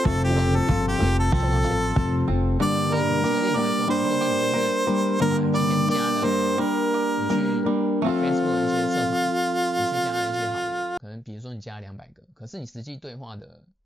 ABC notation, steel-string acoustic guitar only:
X:1
M:4/4
L:1/8
Q:"Swing 16ths" 1/4=90
K:F
V:1 name="Steel-string acoustic guitar"
[F,CFA]2 [F,CFA] [CFA] [F,CFA]2 [F,CFA] [CFA] | [G,,D,G,B,DB]2 [G,B,DB] [G,B,DB] [G,B,DB]2 [G,B,DB] [G,B,DB] | [G,,D,G,B,DB]2 [G,B,DB] [G,B,DB] [G,B,DB]2 [G,B,DB] [G,B,DB] | [F,CFA]8 |]